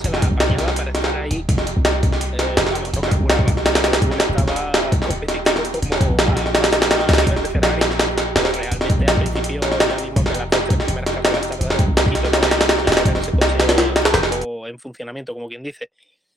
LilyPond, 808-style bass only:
\new Staff \with { instrumentName = "808-style bass" } { \clef bass \time 4/4 \key ees \mixolydian \tempo 4 = 166 f,,8. c,2~ c,8. ees,,8 | f,,8. c,2~ c,16 f,,4 | f,,8. c,2~ c,16 aes,,8. ees,,16 | ees,,4. r8 ees,,2 |
ees,,8. bes,,2~ bes,,8. des,8 | ees,,8. bes,,2~ bes,,16 ees,,4 | ees,,8. bes,,2~ bes,,16 aes,,4 | f,,4. r8 f,,2 |
f,,8. c,2~ c,8. ees,,8 | f,,8. c,2~ c,16 f,,4 | }